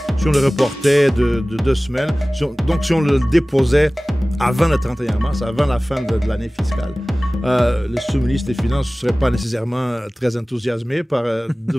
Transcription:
0.09 kick
0.22 high conga, high woodblock
0.34 open hi-hat, high conga
0.47 high conga
0.59 snare, high woodblock
0.84 open hi-hat
0.97 high woodblock
1.09 kick
1.22 high woodblock
1.33 high conga
1.59 kick
1.98 cowbell
2.09 kick
2.21 cowbell
2.59 kick
2.71 cowbell, high conga, high woodblock
2.97 high conga
3.09 kick
3.21 high woodblock
3.59 kick
3.97 cowbell
4.09 kick
4.22 high conga
4.34 high conga
4.46 high conga
4.59 kick
4.73 high woodblock
5.09 kick
5.21 high woodblock
5.33 high conga
5.59 kick
5.97 cowbell
6.09 kick
6.22 cowbell
6.59 kick
6.71 cowbell, high conga, high woodblock
6.96 high conga
7.09 kick
7.22 high woodblock
7.34 high conga
7.59 kick
7.97 cowbell
8.09 kick
8.21 high conga
8.34 high conga
8.47 high conga
8.59 kick
8.72 high woodblock
9.09 kick
9.22 high woodblock
9.34 high conga

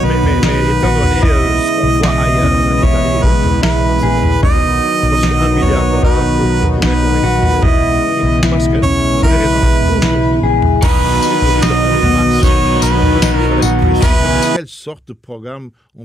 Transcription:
Already playing: D#3 F#3 B3 D#4 F#4
0.03 B1 B4
0.23 floor tom
0.42 B1 D#4 B4, snare
0.83 A#1 F#4
1.03 floor tom
1.23 B1 C#3 E3 G#3 B3 E4 D#5, kick, floor tom
1.83 B1
2.02 B1 E4 D#5, snare
2.42 B1 C#4, floor tom
2.83 B1 E4 C#5, kick, floor tom
3.23 B1 B4, kick
3.44 floor tom
3.62 B1 E4 B4, snare
4.03 A#1 G#4
4.23 floor tom
4.43 B1 D#3 F#3 B3 D#4 F#4 D#5, kick, floor tom
5.03 B1
5.23 B1 D#4, snare
5.63 B1 B3 C#5, floor tom
6.03 B1 D#4 B4, kick, floor tom
6.43 B1
6.63 floor tom
6.82 B1 D#4 B4, snare
7.23 A#1 F#4
7.43 floor tom
7.62 B1 C#3 E3 G#3 B3 E4 D#5, kick, floor tom
8.23 B1
8.42 B1 E4, snare
8.82 B1 C#4 C#5, floor tom
9.22 B1 E4 B4, kick, floor tom
9.63 B1, kick
9.82 floor tom
10.02 B1 E4, snare
10.42 A#1 G#4
10.62 floor tom
10.81 B1 B2 D#3 F#3 B3 D#4 F#4 B4, kick, floor tom, crash, tambourine
10.85 F#4
11.21 D#4 F#4, tambourine
11.27 B3
11.42 B1
11.62 B1 D#4 D#5, snare, tambourine
12.02 B1 B3, floor tom
12.39 B1 F#3 D#4, kick
12.43 B3 C#5, floor tom, tambourine
12.48 D#4 F#4
12.82 B1 B4, tambourine
13.02 floor tom
13.22 B1 D#4, snare, tambourine
13.35 A#4
13.62 A#1 F#4, tambourine
13.82 floor tom
14.01 B1 B2 C#3 E3 G#3 B3 C#4 E4 B4, kick, floor tom, tambourine
14.05 G#4
14.41 C#4 G#4, tambourine
14.46 B3

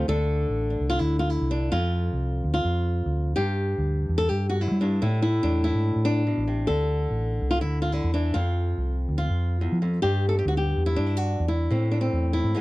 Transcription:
0.08 D2 D3 A3 D4 A4
0.49 A1
0.70 D4
0.80 C2
0.90 F4
0.99 D2 E4
1.19 F4
1.30 E4
1.41 C2
1.51 D4
1.72 F2 F4
2.13 C2
2.44 D2
2.54 F4
2.65 F2
3.06 D2
3.36 G2 G4
3.78 D2
4.09 E2
4.18 A4
4.29 G2 G4
4.49 F#4
4.61 F#2 E4
4.71 G3
4.81 G2 D4
5.02 A2 E4
5.22 E4
5.43 E2 D4
5.64 E4
5.75 G#2
5.96 A2
6.05 D4
6.27 B2
6.37 A1
6.47 C3
6.67 D2 D3 A4
7.10 A1
7.41 C2
7.51 F4
7.61 D2 E4
7.82 F4
7.92 D3 E4
8.04 E2
8.14 E3 D4
8.34 F2 F4
8.78 C2
9.09 D2
9.18 F4
9.30 F2
9.61 E2
9.72 F3
9.82 F2
10.02 G2 G4
10.29 A4
10.39 G4
10.45 D2 F#4
10.57 G4
10.77 E2
10.86 E4
10.96 G2 D4
11.06 E4
11.17 F#4
11.40 E2
11.48 E4
11.71 A2 C4
11.92 D4
12.01 C4
12.13 E2
12.33 E4
12.44 G#2
12.55 E2 E3 G#3 B3

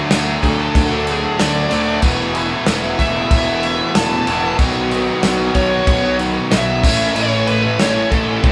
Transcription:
Already playing: D3 F#3 A3 D4
0.10 D2 D3 F#3 A3 D4, snare, crash
0.25 F#3 A3 D4
0.43 D2 D3 F#3 A3 D4 A4, kick, crash
0.57 A3 D4
0.62 F#3
0.75 D2, kick, crash
0.90 F#3 A3 D4
1.07 D3 F#3 A3 D4 G#4, crash
1.38 D2 D3 F#3 A3 D4 D5, snare, crash
1.70 D2 D3 F#3 A3 D4, crash
1.74 D4
1.87 F#3 A3 D4
2.02 E1 E2 B2 E3 A3 B3, kick, crash
2.06 E4
2.34 E3 A3 B3 E4, crash
2.49 A3 B3 E4
2.65 E1 E3 A3 B3 E4, snare, crash
2.81 A3 B3 E4
2.98 E1 E3 A3 B3 E4 E5, kick, crash
3.14 A3 B3 E4
3.31 E1, kick, crash
3.47 A3 B3 E4
3.63 E3 A3 B3 E4, crash
3.95 E1 E3 A3 B3 E4 A5, snare, crash
4.27 E1 E2 B2 E3 A3 B3 E4, crash
4.43 A3 B3 E4
4.59 B1 B2 D#3 F#3 B3 F#4, kick, crash
4.91 D#3 F#3 B3 F#4, crash
5.06 B3 F#4
5.10 F#3
5.23 B1 B2 D#3 F#3 B3 F#4, snare, crash
5.39 F#3 B3 F#4
5.55 B1 D#3 F#3 B3 F#4 C#5, kick, crash
5.71 F#3 B3 F#4
5.87 B1, kick, crash
6.04 F#3 B3 F#4
6.19 D#3 F#3 B3 F#4, crash
6.51 B1 B2 D#3 F#3 B3 E5, snare, crash
6.56 F#4
6.83 A1 A2 E3 A3 C#4, kick, crash
6.88 E4
7.00 A3 C#4 E4
7.15 A1 A2 E3 A3 C#4 E4 C#5, crash
7.47 E3 A3 C#4 B4, crash
7.52 E4
7.64 A3 C#4 E4
7.79 A1 A2 E3 A3 C#4 C#5, snare, crash
7.83 E4
7.96 A3 C#4 E4
8.11 A1 E3 A3 C#4 A4, kick, crash
8.15 E4
8.28 A3 C#4 E4
8.44 A1 A2 E3 A3 C#4, kick, high tom
8.48 E4

